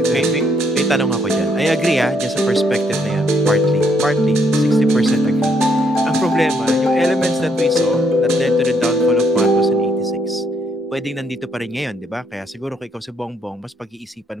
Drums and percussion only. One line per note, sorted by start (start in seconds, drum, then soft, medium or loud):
0.05 maracas medium
0.23 maracas medium
0.60 maracas medium
0.77 maracas medium
1.12 maracas medium
1.30 maracas medium
1.66 maracas medium
1.84 maracas medium
2.20 maracas medium
2.37 maracas medium
2.74 maracas soft
2.93 maracas medium
3.28 maracas medium
3.46 maracas medium
3.82 maracas medium
4.00 maracas medium
4.36 maracas medium
4.53 maracas medium
4.90 maracas medium
5.08 maracas medium
5.43 maracas medium
5.61 maracas medium
5.97 maracas medium
6.14 maracas medium
6.50 maracas medium
6.67 maracas medium
7.04 maracas soft
7.23 maracas medium
7.58 maracas medium
7.76 maracas medium
8.30 maracas medium
8.64 maracas soft
8.83 maracas medium
9.20 maracas medium
9.38 maracas medium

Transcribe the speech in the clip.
them. May, may, may tanong ako dyan. I agree ah, dyan sa perspective na yan. Partly. Partly. 60% agree. Ang problema, yung elements that we saw that led to the downfall of Marcos in 86, pwedeng nandito pa rin ngayon, di ba? Kaya siguro kung ikaw si Bongbong, mas pag-iisipan